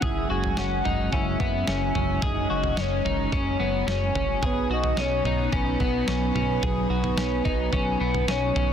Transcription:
Already playing: string machine F#3
0.02 analog synth bass F#1, string machine G#3 C#4, clean electric guitar G#4, soft synth lead E5, kick, floor tom
0.30 analog synth bass F#1, clean electric guitar F#4, soft synth lead G#5
0.44 floor tom
0.57 analog synth bass F#1, clean electric guitar C#4, soft synth lead F#5, snare
0.85 analog synth bass F#1, clean electric guitar D#4, floor tom
1.12 analog synth bass F#1, clean electric guitar C#4, soft synth lead E5, kick, floor tom
1.40 analog synth bass F#1, clean electric guitar B3, kick
1.67 analog synth bass F#1, clean electric guitar C#4, snare
1.95 analog synth bass F#1, clean electric guitar C#4, floor tom
2.22 analog synth bass F#1, clean electric guitar G#4, soft synth lead D#5, kick, floor tom
2.50 analog synth bass F#1, clean electric guitar F#4
2.63 floor tom
2.77 analog synth bass F#1, clean electric guitar C#4, soft synth lead C#5, snare
3.05 analog synth bass F#1, clean electric guitar D#4, floor tom
3.32 analog synth bass F#1, clean electric guitar C#4, kick, floor tom
3.60 analog synth bass F#1, clean electric guitar B3
3.87 analog synth bass F#1, clean electric guitar C#4, soft synth lead C#5, snare
4.15 analog synth bass F#1, clean electric guitar C#4, floor tom
4.43 analog synth bass B1, string machine F#3 B3 D#4, clean electric guitar G#4, soft synth lead B4, kick, floor tom
4.70 analog synth bass B1, clean electric guitar F#4, soft synth lead D#5
4.84 floor tom
4.97 analog synth bass B1, clean electric guitar C#4, soft synth lead C#5, snare
5.24 analog synth bass B1, clean electric guitar D#4, floor tom
5.53 analog synth bass B1, clean electric guitar C#4, soft synth lead B4, kick, floor tom
5.80 analog synth bass B1, clean electric guitar B3, kick
6.08 analog synth bass B1, clean electric guitar C#4, snare
6.35 analog synth bass B1, clean electric guitar C#4, floor tom
6.63 analog synth bass B1, clean electric guitar G#4, kick, floor tom
6.90 analog synth bass B1, clean electric guitar F#4
7.04 floor tom
7.17 analog synth bass B1, clean electric guitar C#4, snare
7.45 analog synth bass B1, clean electric guitar D#4, kick
7.73 analog synth bass B1, clean electric guitar C#4, kick, floor tom
8.00 analog synth bass B1, clean electric guitar B3
8.14 floor tom
8.28 analog synth bass B1, clean electric guitar C#4, soft synth lead C#5, snare
8.56 analog synth bass B1, clean electric guitar C#4, floor tom

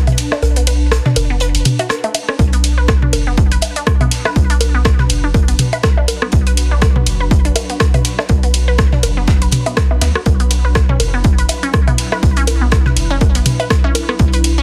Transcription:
Already playing: ambient pad D4 B4 A5
0.07 closed hi-hat, mid tom, high bongo
0.17 snare, closed hi-hat, ride
0.31 synth pluck D4, cross-stick, snare, high bongo
0.42 sub bass B1, closed hi-hat, low bongo
0.56 synth pluck B3, closed hi-hat
0.67 synth pluck B4, closed hi-hat, ride
0.92 cross-stick, snare, closed hi-hat
1.05 synth pluck D4, snare, mid tom
1.16 sub bass F#1, closed hi-hat, ride, low bongo
1.30 synth pluck B3
1.40 synth pluck B4, closed hi-hat
1.55 sub bass F#1, closed hi-hat, ride
1.65 closed hi-hat, mid tom, ride
1.79 synth pluck F#4, closed hi-hat, high bongo
1.89 cross-stick, snare, closed hi-hat, low bongo
2.04 synth pluck A3, closed hi-hat, high bongo
2.14 closed hi-hat, ride, high bongo
2.29 synth pluck C#4, cross-stick
2.39 sub bass B1, synth drone F#3 F#4, kick, closed hi-hat, low bongo
2.53 synth pluck B3, closed hi-hat
2.64 closed hi-hat, ride
2.78 synth pluck B4
2.88 kick, cross-stick, snare, closed hi-hat
3.02 synth pluck D4, mid tom
3.13 sub bass F#1, closed hi-hat, ride, low bongo
3.27 synth pluck B3
3.37 kick, closed hi-hat
3.51 sub bass F#1, synth pluck B4, closed hi-hat
3.62 closed hi-hat, ride, high bongo
3.76 synth pluck D4, closed hi-hat
3.87 kick, cross-stick, closed hi-hat, low bongo
3.98 synth pluck B3, ambient pad B5, closed hi-hat, mid tom, high bongo
4.11 snare, closed hi-hat, ride
4.25 synth pluck B4, cross-stick, snare, high bongo
4.36 sub bass B1, kick, closed hi-hat
4.50 synth pluck D4, closed hi-hat
4.61 closed hi-hat, ride, low bongo
4.75 synth pluck B3
4.85 kick, cross-stick, snare, closed hi-hat
4.98 synth pluck B4, snare, mid tom
5.09 sub bass F#1, closed hi-hat, ride
5.24 synth pluck D4
5.34 kick, closed hi-hat, low bongo
5.48 sub bass F#1, synth pluck B3, closed hi-hat, ride
5.59 closed hi-hat, mid tom, ride
5.73 synth pluck B4, closed hi-hat, high bongo
5.83 kick, cross-stick, snare, closed hi-hat
5.97 synth pluck D4, high bongo
6.08 closed hi-hat, ride, low bongo
6.22 synth pluck B3, cross-stick
6.32 sub bass B1, kick, closed hi-hat
6.47 synth pluck B4, closed hi-hat
6.57 closed hi-hat, ride
6.71 synth pluck D4
6.82 kick, cross-stick, snare, closed hi-hat, low bongo
6.96 synth pluck B3, mid tom
7.06 sub bass F#1, closed hi-hat, ride
7.20 synth pluck B4
7.31 kick, closed hi-hat
7.45 sub bass F#1, synth pluck D4, closed hi-hat
7.56 closed hi-hat, ride, high bongo, low bongo
7.70 synth pluck B3, closed hi-hat
7.80 kick, cross-stick, snare, closed hi-hat
7.94 synth pluck B4, closed hi-hat, mid tom, high bongo
8.04 snare, closed hi-hat, ride
8.19 synth pluck D4, cross-stick, snare, high bongo
8.29 sub bass B1, kick, closed hi-hat, low bongo
8.43 synth pluck B3, closed hi-hat
8.54 closed hi-hat, ride
8.68 synth pluck B4
8.78 kick, cross-stick, snare, closed hi-hat
8.92 synth pluck D4, snare, mid tom
9.03 sub bass F#1, closed hi-hat, ride, low bongo
9.17 synth pluck B3
9.28 kick, snare, closed hi-hat
9.42 sub bass F#1, synth pluck B4, closed hi-hat, ride
9.51 closed hi-hat, mid tom, ride
9.66 synth pluck B3, closed hi-hat, high bongo
9.77 kick, cross-stick, snare, closed hi-hat, low bongo
9.91 synth pluck B3, high bongo
10.01 sub bass D2, synth pluck B3, snare, closed hi-hat, ride, high bongo
10.15 synth pluck F#4, cross-stick
10.26 sub bass B1, synth drone E4, kick, closed hi-hat, low bongo
10.40 synth pluck B3, closed hi-hat
10.51 closed hi-hat, ride
10.65 synth pluck B4
10.75 kick, cross-stick, snare, closed hi-hat
10.89 synth pluck C#4, mid tom
11.00 sub bass F#1, closed hi-hat, ride, low bongo
11.14 synth pluck B3
11.24 kick, closed hi-hat
11.38 sub bass F#1, synth pluck B4, closed hi-hat
11.49 closed hi-hat, ride, high bongo
11.63 synth pluck C#4, closed hi-hat
11.73 kick, cross-stick, closed hi-hat, low bongo
11.87 synth pluck B3, closed hi-hat, mid tom, high bongo
11.97 snare, closed hi-hat, ride
12.11 synth pluck B4, cross-stick, snare, high bongo
12.23 sub bass B1, kick, closed hi-hat
12.36 synth pluck C#4, closed hi-hat
12.47 closed hi-hat, ride, low bongo
12.61 synth pluck B3
12.72 kick, cross-stick, snare, closed hi-hat
12.85 synth pluck B4, snare, mid tom
12.96 sub bass F#1, closed hi-hat, ride
13.11 synth pluck C#4
13.21 kick, closed hi-hat, low bongo
13.35 sub bass F#1, synth pluck B3, closed hi-hat, ride
13.46 closed hi-hat, mid tom, ride
13.60 synth pluck B4, closed hi-hat, high bongo
13.70 kick, cross-stick, snare, closed hi-hat
13.84 synth pluck C#4, high bongo
13.95 closed hi-hat, ride, low bongo
14.09 synth pluck B3, cross-stick
14.19 sub bass B1, kick, closed hi-hat
14.32 synth pluck B4, closed hi-hat
14.44 closed hi-hat, ride
14.58 synth pluck C#4

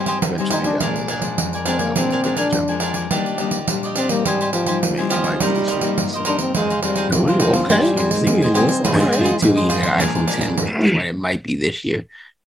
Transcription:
Already playing: nylon-string guitar G#2 G3 C4 D#4
0.06 cavaquinho G4 C5 D#5 G#5, pandeiro
0.22 nylon-string guitar D#3, pandeiro
0.38 nylon-string guitar G3 C4 D#4, cavaquinho C5 D#5 G#5, pandeiro
0.51 trombone D#4, cavaquinho G4 C5 D#5 G#5, pandeiro
0.64 trombone D4, cavaquinho C5 D#5 G#5, pandeiro
0.80 nylon-string guitar A#2 F3 G#3 D4, cavaquinho D4 A#4 D5 G#5, pandeiro
0.96 pandeiro
1.08 cavaquinho D4 A#4 D5 G#5, pandeiro
1.22 nylon-string guitar F3 G#3 D4, pandeiro
1.38 nylon-string guitar F2, pandeiro
1.53 cavaquinho A#4 D5 G#5, pandeiro
1.65 nylon-string guitar F3 G#3 D4, trombone C4, cavaquinho D4 A#4 D5 G#5, pandeiro
1.79 trombone A#3, cavaquinho A#4 D5 G#5, pandeiro
1.96 nylon-string guitar A#2 F3 G#3 D4, trombone C4, cavaquinho D4 A#4 D5 G#5, pandeiro
2.11 cavaquinho D4 A#4 D5 G#5, pandeiro
2.24 nylon-string guitar F3 G#3 D4, cavaquinho D4 A#4 D5 G#5, pandeiro
2.37 cavaquinho D4 A#4 D5 G#5, trombone D4, pandeiro
2.53 nylon-string guitar F2, pandeiro
2.68 nylon-string guitar F3 G#3 D4, cavaquinho A#4 D5 G#5, pandeiro
2.80 cavaquinho D4 A#4 D5 G#5, pandeiro
2.94 cavaquinho A#4 D5 G#5, pandeiro
3.11 nylon-string guitar D#3 G3 A#3 D4, cavaquinho D4 G4 D5 D#5, pandeiro
3.26 pandeiro
3.38 nylon-string guitar G3 A#3 D4, cavaquinho G4 D5 D#5, pandeiro
3.51 pandeiro
3.68 nylon-string guitar A#2 G3 A#3 D4, pandeiro
3.83 cavaquinho G4 D5 D#5, pandeiro
3.96 trombone C4, cavaquinho D4 G4 D5 D#5, pandeiro
4.09 nylon-string guitar G3 C4 D#4, trombone A#3, cavaquinho G4 D5 D#5, pandeiro
4.25 nylon-string guitar G#2, trombone G3, cavaquinho G4 C5 D#5 G#5, pandeiro
4.41 cavaquinho G4 C5 D#5 G#5, pandeiro
4.53 trombone F3, cavaquinho G4 C5 D#5 G#5, pandeiro
4.66 nylon-string guitar G3 C4 D#4, cavaquinho G4 C5 D#5 G#5, pandeiro
4.83 nylon-string guitar D#3, pandeiro
4.97 nylon-string guitar G3 C4 D#4, cavaquinho C5 D#5 G#5, pandeiro
5.10 tenor saxophone F3, cavaquinho G4 C5 D#5 G#5, pandeiro
5.24 cavaquinho C5 D#5 G#5, pandeiro
5.40 nylon-string guitar C3 G3 A#3 D#4, tenor saxophone G3, cavaquinho D#4 A#4 C5 D#5, pandeiro
5.56 pandeiro
5.68 cavaquinho D#4 A#4 C5 D#5, pandeiro
5.81 nylon-string guitar G3 A#3 D#4, pandeiro
5.98 nylon-string guitar G2, pandeiro
6.12 cavaquinho C5 D#5, pandeiro
6.16 cavaquinho A#4
6.25 nylon-string guitar G3 A#3 D#4, trombone D4, cavaquinho D#4 A#4 C5 D#5, pandeiro
6.39 trombone C4, cavaquinho A#4 D#5, pandeiro
6.55 nylon-string guitar F2 D#3 G#3 C4, trombone G#3, cavaquinho D#4 G#4 C5 F5, pandeiro
6.70 cavaquinho D#4 G#4 C5 F5, pandeiro
6.82 nylon-string guitar D#3 G#3 C4, trombone G3, cavaquinho D#4 G#4 C5 F5, pandeiro
6.95 cavaquinho D#4 G#4 C5 F5, pandeiro
7.12 nylon-string guitar C3, trombone F3, pandeiro
7.27 nylon-string guitar D#3 G#3 C4, cavaquinho G#4 C5 F5, pandeiro
7.40 trombone F3, cavaquinho D#4 G#4 C5 F5, pandeiro
7.53 cavaquinho G#4 C5 F5, pandeiro
7.69 nylon-string guitar G#2 G3 C4 D#4, trombone G3, cavaquinho G4 C5 D#5 G#5, pandeiro
7.84 pandeiro
7.97 cavaquinho C5 D#5 G#5, pandeiro
8.11 trombone G#3, nylon-string guitar C4 D#4, pandeiro
8.27 nylon-string guitar D#3, pandeiro
8.42 cavaquinho C5 D#5 G#5, pandeiro
8.54 nylon-string guitar G3 C4 D#4, trombone C4, cavaquinho G4 C5 D#5 G#5, pandeiro
8.68 cavaquinho C5 D#5 G#5, pandeiro
8.84 nylon-string guitar G#2 F3 C4 D#4, trombone G#3, cavaquinho F4 G#4 C5 D#5, pandeiro
8.99 cavaquinho F4 G#4 C5 D#5, pandeiro
9.11 nylon-string guitar F3 C4 D#4, cavaquinho F4 G#4 C5 D#5, pandeiro
9.24 cavaquinho F4 G#4 C5 D#5, pandeiro
9.41 nylon-string guitar G#2, trombone G#3, pandeiro
9.56 nylon-string guitar F3 C4 D#4, cavaquinho G#4 C5 D#5, pandeiro
9.69 cavaquinho F4 G#4 C5 D#5, pandeiro
9.82 cavaquinho G#4 C5 D#5, pandeiro
9.99 nylon-string guitar A#2 F3 G#3 D4, cavaquinho D4 A#4 D5 G#5, pandeiro
10.15 nylon-string guitar F3 G#3 D4, pandeiro
10.27 cavaquinho D4 A#4 D5 G#5, pandeiro
10.41 pandeiro
10.58 nylon-string guitar F2, pandeiro

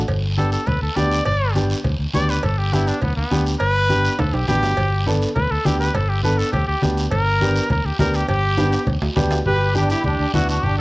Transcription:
0.08 fingered electric bass G1, cowbell, high conga, low conga, long guiro
0.37 upright piano B3 D4 G4, trumpet A4, high conga, short guiro
0.52 trumpet A4, short guiro
0.67 fingered electric bass D2, trumpet B4, cowbell, high conga, low conga, long guiro
0.82 fingered electric bass D2, trumpet A4
0.96 fingered electric bass D2, upright piano B3 D4 G4, trumpet D5, high conga, low timbale, short guiro
1.11 short guiro
1.25 fingered electric bass G1, trumpet D5, cowbell, high conga, low conga, long guiro
1.55 upright piano B3 D4 G4, high conga, short guiro
1.70 short guiro
1.84 fingered electric bass D2, cowbell, high conga, low conga, long guiro
1.99 fingered electric bass D2
2.14 fingered electric bass D2, upright piano B3 D4 G4, trumpet D5, high conga, low timbale, short guiro
2.29 trumpet B4, short guiro
2.43 fingered electric bass G1, trumpet A4, cowbell, high conga, low conga, long guiro
2.58 trumpet G4
2.72 upright piano B3 D4 G4, trumpet E4, high conga, short guiro
2.87 trumpet D4, short guiro
3.02 fingered electric bass D2, trumpet B3, cowbell, high conga, low conga, long guiro
3.16 fingered electric bass D2, trumpet B3
3.30 fingered electric bass D2, upright piano B3 D4 G4, high conga, short guiro
3.46 short guiro
3.60 fingered electric bass G1, trumpet B4, cowbell, high conga, long guiro
3.89 upright piano B3 D4 G4, high conga, short guiro
4.05 short guiro
4.19 fingered electric bass D2, trumpet A4, cowbell, high conga, low conga, high timbale, long guiro
4.33 fingered electric bass B1, trumpet G4, high timbale
4.48 fingered electric bass A1, upright piano B3 D4 G4, trumpet G4, high conga, low timbale, short guiro
4.63 fingered electric bass G1, low timbale, short guiro
4.77 fingered electric bass G1, cowbell, high conga, low conga, long guiro
5.06 upright piano B3 D4 A4, high conga, short guiro
5.22 short guiro
5.35 fingered electric bass D2, trumpet B4, cowbell, high conga, low conga, long guiro
5.51 fingered electric bass D2, trumpet A4
5.64 fingered electric bass D2, upright piano B3 D4 G4, trumpet G4, high conga, low timbale, short guiro
5.80 trumpet B4, short guiro
5.94 fingered electric bass G1, trumpet A4, cowbell, high conga, low conga, long guiro
6.09 trumpet G4
6.23 upright piano B3 D4 A4, trumpet B4, high conga, short guiro
6.38 trumpet A4, short guiro
6.52 fingered electric bass D2, trumpet G4, cowbell, high conga, low conga, long guiro
6.67 fingered electric bass D2, trumpet G4
6.82 fingered electric bass D2, upright piano B3 D4 G4, high conga, low timbale, short guiro
6.97 short guiro
7.11 fingered electric bass G1, trumpet A#4, cowbell, high conga, low conga, long guiro
7.41 upright piano B3 D4 G4, high conga, short guiro
7.56 short guiro
7.70 fingered electric bass D2, trumpet A#4, cowbell, high conga, low conga, long guiro
7.85 fingered electric bass D2, trumpet G4
7.99 fingered electric bass D2, upright piano B3 D4 G4, trumpet A#4, high conga, low conga, low timbale, short guiro
8.14 trumpet G4, short guiro
8.28 fingered electric bass G1, trumpet G4, cowbell, high conga, low conga, long guiro
8.58 upright piano B3 D4 G4, high conga, high timbale, short guiro
8.72 high timbale, short guiro
8.87 fingered electric bass D2, cowbell, high conga, low conga, long guiro
9.02 fingered electric bass D2, low timbale
9.16 fingered electric bass D2, upright piano B3 D4 G4, high conga, low conga, low timbale, short guiro
9.31 low timbale, short guiro
9.46 fingered electric bass G1, accordion G4, trumpet B4, high conga, low conga, long guiro
9.74 upright piano B3 D4 G4, accordion D4, trumpet G4, high conga, short guiro
9.90 accordion E4, trumpet G4, short guiro
10.04 fingered electric bass D2, accordion D4, trumpet G4, high conga, low conga, long guiro
10.19 fingered electric bass D2
10.34 fingered electric bass D2, upright piano B3 D4 E4, accordion D4, trumpet F#4, high conga, low conga, short guiro
10.49 accordion D4, trumpet F#4, short guiro
10.63 fingered electric bass G1, accordion D4, trumpet G4, high conga, low conga, long guiro

